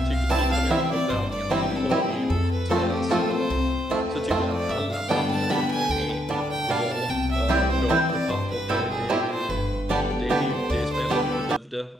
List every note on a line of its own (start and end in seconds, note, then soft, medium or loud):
0.00 0.66 C2 medium
0.00 0.66 C3 medium
0.00 0.11 E5 medium
0.11 0.31 F5 medium
0.29 0.50 E3 medium
0.29 0.50 G3 medium
0.29 0.40 G3 medium
0.29 0.40 C4 medium
0.29 0.51 C4 loud
0.29 0.40 E4 medium
0.29 0.49 E4 loud
0.29 0.50 A5 loud
0.50 0.69 C4 medium
0.50 0.69 E4 medium
0.50 0.72 F5 medium
0.69 0.90 E3 medium
0.69 0.90 G3 medium
0.69 0.80 G3 medium
0.69 0.91 C4 medium
0.69 0.80 C4 medium
0.69 0.80 E4 medium
0.69 0.90 E4 medium
0.69 0.90 E5 medium
0.90 1.10 C4 soft
0.90 1.09 E4 medium
0.90 1.11 D5 loud
1.09 1.86 G1 medium
1.09 1.86 G2 medium
1.09 1.30 C5 medium
1.31 1.52 D5 medium
1.50 1.70 E3 medium
1.50 1.70 G3 medium
1.50 1.60 G3 medium
1.50 1.71 C4 medium
1.50 1.60 C4 medium
1.50 1.60 E4 medium
1.50 1.69 E4 medium
1.50 1.64 C5 medium
1.62 1.77 B4 medium
1.70 1.90 C4 medium
1.70 1.89 E4 medium
1.76 1.91 A4 medium
1.89 2.10 E3 medium
1.89 2.10 G3 medium
1.89 2.00 G3 medium
1.89 2.11 C4 medium
1.89 2.00 C4 medium
1.89 2.09 E4 medium
1.89 2.00 E4 medium
1.89 2.12 G4 medium
2.10 2.30 C4 soft
2.10 2.29 E4 medium
2.10 2.31 G#4 medium
2.29 3.05 F2 medium
2.29 3.06 F2 medium
2.29 2.50 A4 medium
2.51 2.71 B4 medium
2.69 2.90 F3 medium
2.69 2.90 A3 medium
2.69 2.80 A3 medium
2.69 2.91 C4 loud
2.69 2.80 C4 medium
2.69 2.80 F4 medium
2.69 2.89 F4 loud
2.69 2.90 A4 medium
2.90 3.10 C4 medium
2.90 3.09 F4 medium
2.90 3.11 G4 medium
3.09 3.30 F3 medium
3.09 3.30 A3 medium
3.09 3.20 A3 medium
3.09 3.31 C4 medium
3.09 3.20 C4 medium
3.09 3.20 F4 medium
3.09 3.29 F4 medium
3.09 3.32 A4 medium
3.30 3.50 C4 soft
3.30 3.49 F4 medium
3.30 3.89 C5 loud
3.50 3.75 C2 medium
3.50 4.26 C3 medium
3.90 4.24 E2 medium
3.90 4.28 A3 medium
3.90 4.00 A3 medium
3.90 4.28 C4 medium
3.90 4.00 C4 medium
3.90 4.28 F4 loud
3.90 4.00 F4 medium
4.11 4.32 B4 medium
4.29 4.63 F2 medium
4.29 4.67 F3 medium
4.29 4.68 A3 medium
4.29 4.39 A3 medium
4.29 4.68 C4 medium
4.29 4.39 C4 medium
4.29 4.68 F4 medium
4.29 4.40 F4 medium
4.29 4.51 C5 medium
4.52 4.72 D5 loud
4.69 5.45 G2 medium
4.69 4.91 E5 loud
4.91 5.10 F5 medium
5.09 5.47 D3 medium
5.09 5.48 G3 medium
5.09 5.19 G3 medium
5.09 5.48 B3 loud
5.09 5.19 B3 medium
5.09 5.19 D4 medium
5.09 5.48 G4 loud
5.09 5.30 G5 medium
5.31 5.52 A5 loud
5.49 5.87 D3 medium
5.49 5.87 G3 medium
5.49 5.59 G3 medium
5.49 5.88 B3 medium
5.49 5.59 B3 medium
5.49 5.59 D4 medium
5.49 5.88 G4 loud
5.49 5.70 B5 loud
5.71 5.92 G#5 loud
5.89 6.65 D2 medium
5.89 6.65 D3 medium
5.89 6.10 G5 loud
6.11 6.32 B4 medium
6.29 6.67 A2 medium
6.29 6.39 G3 medium
6.29 6.39 B3 medium
6.29 6.39 D4 medium
6.29 6.51 D5 medium
6.51 6.73 G5 loud
6.68 7.07 B2 medium
6.68 6.79 G3 medium
6.68 6.79 B3 medium
6.68 6.79 D4 medium
6.68 6.93 F5 medium
6.92 7.11 A5 loud
7.08 7.85 C2 medium
7.08 7.85 C3 medium
7.08 7.30 G5 loud
7.31 7.52 E5 medium
7.48 7.69 E3 medium
7.48 7.69 G3 medium
7.48 7.58 G3 medium
7.48 7.58 C4 medium
7.48 7.70 C4 loud
7.48 7.59 C4 medium
7.48 7.58 E4 medium
7.48 7.59 E4 medium
7.48 7.69 E4 medium
7.48 7.58 C5 loud
7.48 7.70 D5 medium
7.48 7.59 G5 medium
7.70 7.89 C4 medium
7.70 7.88 E4 medium
7.70 7.91 C5 medium
7.88 8.09 E3 medium
7.88 7.99 G3 medium
7.88 8.10 G3 medium
7.88 7.98 C4 medium
7.88 7.99 C4 medium
7.88 8.10 C4 medium
7.88 7.98 E4 medium
7.88 7.99 E4 medium
7.88 8.09 E4 medium
7.88 8.10 B4 medium
7.88 7.99 C5 medium
7.88 7.99 G5 loud
8.10 8.29 C4 soft
8.10 8.28 E4 medium
8.10 8.31 D5 loud
8.29 9.05 G1 medium
8.29 9.05 G2 medium
8.29 8.50 C5 medium
8.50 8.71 B4 medium
8.69 9.07 B2 medium
8.69 8.79 G3 medium
8.69 8.78 C4 medium
8.69 8.79 C4 medium
8.69 8.79 E4 medium
8.69 8.89 A4 medium
8.69 8.79 C5 loud
8.69 8.79 G5 loud
8.90 9.10 G#4 medium
9.09 9.48 A2 medium
9.09 9.19 G3 medium
9.09 9.18 C4 medium
9.09 9.19 C4 medium
9.09 9.19 E4 medium
9.09 9.29 G4 medium
9.09 9.19 C5 loud
9.09 9.19 G5 medium
9.30 9.51 C5 loud
9.49 10.25 G1 loud
9.49 10.26 G2 medium
9.49 9.89 B4 medium
9.89 10.09 D3 medium
9.89 10.10 G3 medium
9.89 9.99 G3 medium
9.89 9.99 B3 medium
9.89 10.10 B3 loud
9.89 9.99 B3 medium
9.89 9.99 D4 medium
9.89 9.99 G4 loud
9.89 10.09 G4 loud
9.89 9.99 D5 medium
9.89 9.99 G5 medium
10.10 10.30 B3 soft
10.10 10.28 G4 medium
10.29 10.50 D3 medium
10.29 10.50 G3 medium
10.29 10.39 G3 medium
10.29 10.39 B3 medium
10.29 10.50 B3 medium
10.29 10.39 D4 medium
10.29 10.39 G4 medium
10.29 10.49 G4 medium
10.29 10.49 B4 medium
10.29 10.39 D5 medium
10.29 10.39 G5 medium
10.50 10.70 B3 soft
10.50 10.69 G4 medium
10.50 10.72 C5 medium
10.70 11.46 D2 medium
10.70 11.07 D3 medium
10.70 10.91 D5 loud
10.92 11.13 C5 loud
11.09 11.47 D3 medium
11.09 11.48 G3 medium
11.09 11.19 G3 medium
11.09 11.19 B3 medium
11.09 11.48 B3 medium
11.09 11.20 B3 medium
11.09 11.20 D4 medium
11.09 11.19 G4 medium
11.09 11.49 G4 loud
11.09 11.33 B4 medium
11.09 11.20 D5 medium
11.09 11.20 G5 medium
11.32 11.52 A4 medium
11.49 11.56 D3 medium
11.49 11.56 G3 medium
11.49 11.56 B3 medium
11.49 11.56 D4 medium
11.49 11.56 G4 medium
11.49 11.56 B4 medium
11.49 11.56 D5 medium
11.49 11.56 G5 medium